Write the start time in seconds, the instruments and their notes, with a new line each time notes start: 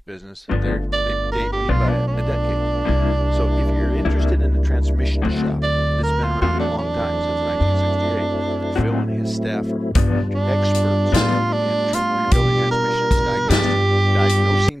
0.48 upright bass G1, clean electric guitar G2 F3 B3 D4, tonewheel organ A3 B3 D4 F4
0.93 tenor saxophone D5
1.32 tenor saxophone A#4
1.53 tenor saxophone G4
1.69 upright bass B1, clean electric guitar G2 F3 B3 D4, tenor saxophone F4
1.88 tenor saxophone D4
2.07 tenor saxophone D4
2.85 upright bass C2, clean electric guitar C3 G3 A#3 E4, tonewheel organ G3
2.89 tonewheel organ A#3 D4 E4
4.05 upright bass C#2, clean electric guitar C3 G3 A#3 E4
5.22 upright bass D2, clean electric guitar D3 A3 C4 F#4, tonewheel organ F#3 A3 C4 E4
5.63 tenor saxophone D5
6.03 tenor saxophone A#4
6.24 tenor saxophone F4
6.42 upright bass E2, clean electric guitar D3 A3 C4 F#4, tenor saxophone F4
6.60 tenor saxophone D4
6.78 tenor saxophone D4
7.61 upright bass F#2
8.76 upright bass A2, clean electric guitar D3 A3 C4 F#4
9.95 clean electric guitar G2 F3 B3 D4, upright bass G2, tonewheel organ G3 B3 D4 F4, kick, closed hi-hat
10.35 tenor saxophone D4
10.74 closed hi-hat
11.12 clean electric guitar G2 F3 B3 D4, upright bass A2, tenor saxophone F4, snare, closed hi-hat
11.52 tenor saxophone D4
11.93 tenor saxophone F4, closed hi-hat
12.31 upright bass B2, tenor saxophone G4, kick, closed hi-hat
12.71 tenor saxophone A#4
13.11 kick, closed hi-hat
13.49 upright bass G2, clean electric guitar G2 F3 B3 D4, tenor saxophone G4, snare, closed hi-hat
14.29 closed hi-hat